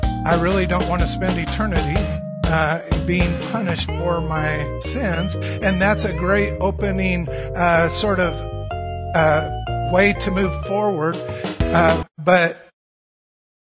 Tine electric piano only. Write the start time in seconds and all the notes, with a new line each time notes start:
0.03 G3 A#3 D#4 G5
0.31 F5
0.51 D#5
0.80 F5
0.99 G#3 C4 D4
1.75 G5
1.94 D3 F3 G3 D#5
2.73 D5
2.92 C#3 F3 G3 C4 C#5
3.12 B4
3.21 C5
3.88 D#3 D#4 G4 A#4 D#5
4.37 D#4 F4 A#4 D#5
4.42 G4
4.85 D#3 D#4 G4 A#4 C#5
5.34 D#4 F#4 A#4 C5
5.40 G4
5.82 D#3 D#4 G#4 C5 D#5
6.31 D#4 G#4 C5 D#5
6.79 C3 G4 A#4 C5 D5
6.85 E5
7.27 G4 A#4 C5 E5
7.75 F4 G#4 C5 F5
8.23 F4 G#4 C5 G5
8.71 F#4 A4 D#5 F5
9.20 F#4 A4 D#5 F5
9.26 F#5
9.68 A#2 F4 A#4 D5 D#5
9.74 F5
10.17 F4 A#4 D5 G5
10.23 G#5
10.65 B2 F#4 A4 B4 D#5
11.12 F#4 A4 B4 D#5
11.60 E3 B3 E4 G#4 B4 E5
11.90 F#5 B5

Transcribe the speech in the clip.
I really don't want to spend eternity uh, being punished for my sins, and that's a great opening uh, sort of uh, way to move forward. Uh, but